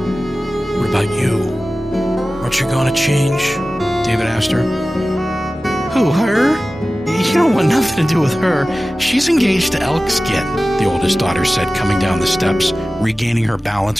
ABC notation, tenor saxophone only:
X:1
M:4/4
L:1/8
Q:1/4=129
K:C#m
V:1 name="Tenor saxophone"
G6 E2 | [K:A] E C2 E3 F2 | ^E2 ^D4 F2 | F E2 G2 z A2 |
=G2 F4- F z | z D =G F2 G2 G | F4 F2 E2 |]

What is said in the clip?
What about you? Aren't you going to change? David asked her. Who, her? You don't want nothing to do with her. She's engaged to Elkskin, the oldest daughter said, coming down the steps, regaining her balance